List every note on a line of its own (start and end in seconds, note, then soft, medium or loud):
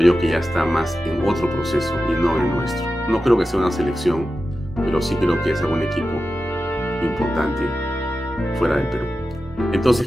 0.00 1.13 F1 medium
0.00 0.86 F3 medium
0.00 0.85 C4 medium
0.00 1.14 C4 medium
0.00 0.85 E4 medium
0.00 1.14 E4 medium
0.00 0.35 A4 medium
0.00 0.86 A4 medium
0.00 0.15 C5 medium
0.41 0.79 C5 medium
0.81 1.16 D5 medium
1.17 1.98 E1 medium
1.17 2.07 F3 soft
1.17 2.06 C4 medium
1.17 2.06 E4 medium
1.17 2.35 E4 medium
1.17 2.34 A4 medium
1.17 2.07 C5 medium
1.17 2.39 C5 medium
1.98 2.34 A1 medium
2.37 3.53 A#1 medium
2.37 3.54 A#2 soft
2.37 3.26 C4 medium
2.37 3.26 D4 medium
2.37 3.54 D4 medium
2.37 3.54 F4 medium
2.37 3.17 A#4 medium
2.37 3.27 A#4 medium
2.37 3.27 A5 medium
3.19 4.34 A3 soft
3.19 4.34 C4 medium
3.19 4.38 F#4 medium
3.57 4.33 D2 medium
3.57 4.74 D3 medium
3.57 4.47 C4 medium
3.57 4.47 D4 soft
3.57 3.65 E4 soft
3.57 4.48 A4 medium
3.66 4.51 F#4 soft
4.37 4.74 F#1 medium
4.76 5.98 G1 medium
4.76 5.94 G2 medium
4.76 5.66 A#3 medium
4.76 5.95 D4 medium
4.76 5.66 F4 medium
4.76 5.66 G4 medium
4.76 5.67 A4 medium
4.80 5.95 F4 medium
4.80 5.17 A4 medium
5.21 5.59 C5 medium
5.62 6.00 D5 medium
5.98 6.74 F1 medium
5.98 6.87 A#3 medium
5.98 7.15 D4 medium
5.98 6.87 F4 soft
5.98 7.16 F4 medium
5.98 6.87 G4 soft
5.98 6.88 A4 medium
5.98 7.20 A4 medium
6.77 7.14 B1 medium
7.18 8.34 C2 medium
7.18 8.34 C3 medium
7.18 8.07 A#3 medium
7.18 8.07 D4 medium
7.18 8.35 D4 medium
7.18 8.07 E4 medium
7.18 8.35 E4 medium
7.18 8.39 A#4 medium
7.18 8.08 A5 medium
8.37 9.14 A#1 medium
8.37 9.26 A#3 soft
8.37 9.26 D4 soft
8.37 9.27 E4 soft
8.37 9.27 C5 medium
8.43 9.56 D4 soft
8.43 9.56 E4 soft
8.43 9.30 A4 medium
9.19 9.55 E1 medium
9.57 10.01 F1 medium
9.57 10.01 A3 medium
9.57 10.01 E4 medium
9.57 10.01 F4 medium
9.57 10.01 G4 medium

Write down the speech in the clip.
yo que ya está más en otro proceso y no en nuestro. No creo que sea una selección pero sí creo que es algún equipo importante fuera del Perú. Entonces,